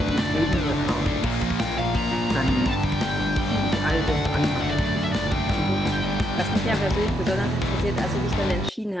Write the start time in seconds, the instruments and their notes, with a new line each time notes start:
Already playing: distorted electric guitar D3 A3 D4, lead electric guitar B4
0.00 picked electric bass F#1
0.09 kick
0.17 picked electric bass F#1, distorted electric guitar D3 A3 D4, lead electric guitar D5, snare, open hi-hat
0.35 picked electric bass F#1, distorted electric guitar D3 A3 D4
0.52 picked electric bass F#1, distorted electric guitar D3 A3 D4, kick, open hi-hat
0.71 picked electric bass F#1
0.88 picked electric bass F#1, distorted electric guitar D3 A3 D4, snare, open hi-hat
1.06 picked electric bass F#1, distorted electric guitar D3 A3 D4, kick
1.23 picked electric bass A#1, distorted electric guitar A#2 F3 A#3, kick, crash
1.41 picked electric bass A#1, kick
1.50 kick
1.59 picked electric bass A#1, distorted electric guitar A#2 F3 A#3, lead electric guitar G5, snare, open hi-hat
1.77 picked electric bass A#1, distorted electric guitar A#2 F3 A#3, lead electric guitar F5
1.94 picked electric bass A#2, distorted electric guitar A#2 F3 A#3, lead electric guitar A#5, kick, open hi-hat
2.12 picked electric bass A#2
2.30 picked electric bass A#1, distorted electric guitar A#2 F3 A#3, snare, open hi-hat
2.48 picked electric bass G2, distorted electric guitar A#2 F3 A#3, lead electric guitar A#5, kick
2.66 picked electric bass G1, distorted electric guitar G2 D3 G3, lead electric guitar A5, kick, open hi-hat
2.83 picked electric bass G1, lead electric guitar G5, kick
2.92 kick
3.01 picked electric bass G1, distorted electric guitar G2 D3 G3, snare, open hi-hat
3.19 picked electric bass G1, distorted electric guitar G2 D3 G3
3.36 picked electric bass G1, distorted electric guitar G2 D3 G3, kick, open hi-hat
3.54 picked electric bass G1
3.72 picked electric bass G1, distorted electric guitar G2 D3 G3, lead electric guitar D5, snare, open hi-hat
3.90 picked electric bass F#1, distorted electric guitar D3 A3 D4, kick
4.08 picked electric bass F#1, distorted electric guitar D3 A3 D4, lead electric guitar F#5, kick, open hi-hat
4.25 picked electric bass F#1, lead electric guitar G5, kick
4.34 kick
4.42 picked electric bass F#1, distorted electric guitar D3 A3 D4, snare, open hi-hat
4.60 picked electric bass F#1, distorted electric guitar D3 A3 D4, lead electric guitar F#5
4.69 lead electric guitar D5
4.78 picked electric bass F#2, distorted electric guitar D3 A3 D4, kick, open hi-hat
4.97 picked electric bass F#2
5.04 lead electric guitar E5
5.13 picked electric bass F#1, distorted electric guitar D3 A3 D4, lead electric guitar D5, snare, open hi-hat
5.31 picked electric bass F#1, distorted electric guitar D3 A3 D4, lead electric guitar G5, kick
5.49 picked electric bass G1, distorted electric guitar G2 D3 G3, kick, snare
5.66 picked electric bass G1
5.85 picked electric bass G1, distorted electric guitar G2 D3 G3, snare
6.02 picked electric bass G1, distorted electric guitar G2 D3 G3
6.20 picked electric bass G1, distorted electric guitar G2 D3 G3, kick, snare
6.37 picked electric bass G1, snare
6.55 picked electric bass G1, distorted electric guitar G2 D3 G3, snare
6.73 picked electric bass G1, distorted electric guitar G2 D3 G3, snare
6.90 picked electric bass E1, distorted electric guitar E2 B2 E3, kick, open hi-hat
7.08 distorted electric guitar E2 B2 E3, kick
7.26 picked electric bass E1, distorted electric guitar E2 B2 E3, snare, open hi-hat
7.44 picked electric bass E1, distorted electric guitar E2 B2 E3
7.62 picked electric bass B1, distorted electric guitar E2 B2 E3, kick, open hi-hat
7.79 picked electric bass E1, distorted electric guitar E2 B2 E3, kick
7.97 picked electric bass D2, distorted electric guitar E2 B2 E3, snare, open hi-hat
8.15 picked electric bass B1, distorted electric guitar E2 B2 E3
8.32 picked electric bass G1, distorted electric guitar G2 D3 G3, kick, open hi-hat
8.50 distorted electric guitar G2 D3 G3, kick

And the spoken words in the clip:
ins Leben vertraue, dann ziehe ich all das an, was wichtig ist. Mhm. Was mich ja persönlich besonders interessiert, als du dich dann entschieden